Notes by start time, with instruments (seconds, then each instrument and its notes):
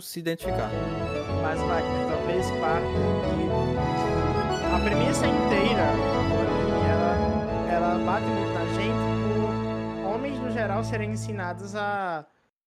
0.40 lute A3 E4 C#5, violin section C#5 F#5
0.44 double bass section A1, lute A2, cello section A2, bassoon F#3, viola section A4
0.72 double bass section G#1, cello section G#2, lute G#2, bassoon E3, violin section E5
1.00 double bass section E1, cello section E2, lute E2, bassoon E4, violin section E6
1.15 bassoon D4, violin section D6
1.25 double bass section F#1, cello section F#2, lute A3 F#4 C#5, bassoon C#4, violin section C#5
1.29 lute F#2, viola section A4, violin section C#6
1.55 double bass section D2, cello section D2, lute D2, bassoon B3, violin section B5
1.84 double bass section E1, cello section E2, lute E2
2.08 double bass section D2, bassoon A3, lute B3 F#4 B4, violin section B4
2.13 cello section D2, lute D2, viola section F#4, violin section A5
2.39 double bass section F#1, lute F#2, cello section F#2, bassoon B3, violin section B5
2.66 double bass section E1, lute E2, cello section E2, bassoon A3, violin section A5
2.94 double bass section F#1, cello section F#2, lute F#2, bassoon G#3, violin section G#5
3.22 double bass section D2, cello section D2, lute D2, bassoon F#3, violin section F#5
3.50 double bass section E1, cello section E2, lute E2, bassoon A3, violin section A5
3.74 cello section D2, lute B3 E4 G#4, bassoon B3, viola section E4, violin section B5
3.78 double bass section D2, lute D2, violin section G#4
4.05 double bass section E1, cello section E2, lute E2, bassoon G#3, violin section G#5
4.34 lute D2, cello section D2, double bass section D2, bassoon G#4, violin section G#6
4.49 bassoon F#4, violin section F#6
4.59 lute C#4 E4 A4, viola section E4
4.64 cello section C#2, double bass section C#2, bassoon E4, violin section A4 E6
4.92 double bass section E1, cello section E2, lute E2, bassoon D4, violin section D6
5.06 bassoon C#4, violin section C#6
5.20 cello section D2, double bass section D2, lute D2, bassoon B3, violin section B5
5.48 cello section E2, lute C#4 E4 A4, bassoon C#4, viola section E4, violin section C#6
5.53 double bass section E1, lute E2, violin section A4
5.67 bassoon B3, violin section B5
5.82 double bass section G#1, cello section G#2, lute G#2, bassoon A3, violin section A5
5.98 bassoon C#4, violin section C#6
6.14 double bass section F#1, cello section F#2, lute F#2, bassoon B3, violin section B5
6.30 bassoon A3, violin section A5
6.43 double bass section E1, cello section E2, bassoon G#3, lute D4 E4 B4, viola section D4, violin section G#5
6.47 lute E2, violin section B4
6.79 double bass section F#1, cello section F#2, lute F#2
7.12 cello section D2, lute D2, double bass section D2
7.47 double bass section A1, cello section A2, lute A2, bassoon A3, viola section E4, violin section C#5 A5
7.55 lute A3
7.62 lute C#4
7.69 lute E4
7.76 lute A4
7.83 lute E5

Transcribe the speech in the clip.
se identificar. Mas Wagner, talvez parta de que a premissa inteira do anime ela ela bate muito na gente por homens no geral serem ensinados a